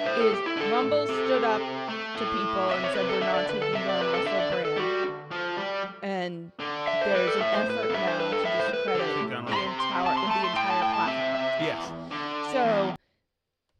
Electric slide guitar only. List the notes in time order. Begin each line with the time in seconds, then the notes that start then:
0.06 C5
0.20 A4
0.34 G4
0.46 E4
0.61 A4
2.71 E5
2.84 C#5
2.95 B4
3.09 A4
3.21 E5
3.34 D5
3.49 B4
3.62 A4
3.75 E5
3.89 D5
4.01 B4
4.14 A4
4.26 E5
4.40 D5
4.52 B4
4.65 A4
4.79 F#4
6.87 E5
7.01 C5
7.15 B4
7.27 A4
7.41 E5
7.55 C5
7.70 B4
7.83 A4
7.94 E5
8.07 C5
8.20 B4
8.32 A4
8.45 E5
8.60 C5
8.73 B4
8.88 A4
8.99 G4
9.53 C6
9.80 C6
10.06 A5
10.17 C6
10.31 A5
10.44 C6
10.56 G5
10.70 A5
10.82 G5
10.94 A5
11.08 E5
11.35 E5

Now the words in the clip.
Is Rumble stood up to people and said we're not taking down Russell Brand, and there's an effort now to discredit the entire the entire platform. Yes. So